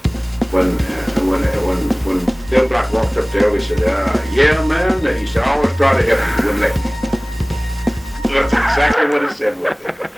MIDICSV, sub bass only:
0, 0, Header, 1, 2, 480
1, 0, Start_track
1, 0, Tempo, 372671
1, 61, Time_signature, 4, 2, 24, 8
1, 11499, End_track
2, 0, Start_track
2, 0, Title_t, "Sub bass"
2, 0, Program_c, 0, 38
2, 66, Note_on_c, 0, 34, 100
2, 1261, Note_on_c, 0, 32, 83
2, 1280, Note_off_c, 0, 34, 0
2, 1737, Note_on_c, 0, 34, 81
2, 1756, Note_off_c, 0, 32, 0
2, 1955, Note_off_c, 0, 34, 0
2, 1979, Note_on_c, 0, 34, 93
2, 2698, Note_on_c, 0, 29, 92
2, 2718, Note_off_c, 0, 34, 0
2, 3161, Note_off_c, 0, 29, 0
2, 3176, Note_on_c, 0, 34, 80
2, 4865, Note_on_c, 0, 36, 87
2, 4884, Note_off_c, 0, 34, 0
2, 5804, Note_off_c, 0, 36, 0
2, 5820, Note_on_c, 0, 34, 95
2, 7001, Note_off_c, 0, 34, 0
2, 7020, Note_on_c, 0, 29, 89
2, 7237, Note_off_c, 0, 29, 0
2, 7261, Note_on_c, 0, 41, 88
2, 7722, Note_off_c, 0, 41, 0
2, 7734, Note_on_c, 0, 34, 95
2, 8939, Note_on_c, 0, 32, 83
2, 8958, Note_off_c, 0, 34, 0
2, 9418, Note_on_c, 0, 34, 83
2, 9437, Note_off_c, 0, 32, 0
2, 9636, Note_off_c, 0, 34, 0
2, 9663, Note_on_c, 0, 34, 98
2, 10379, Note_on_c, 0, 29, 97
2, 10398, Note_off_c, 0, 34, 0
2, 10841, Note_off_c, 0, 29, 0
2, 10859, Note_on_c, 0, 34, 79
2, 11499, Note_off_c, 0, 34, 0
2, 11499, End_track
0, 0, End_of_file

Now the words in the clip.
when uh, when when when Bill Black walked up to Elvis and said, uh, "Yeah, man," he said, "I always try to help you, you wouldn't let me." That's exactly what he said with it.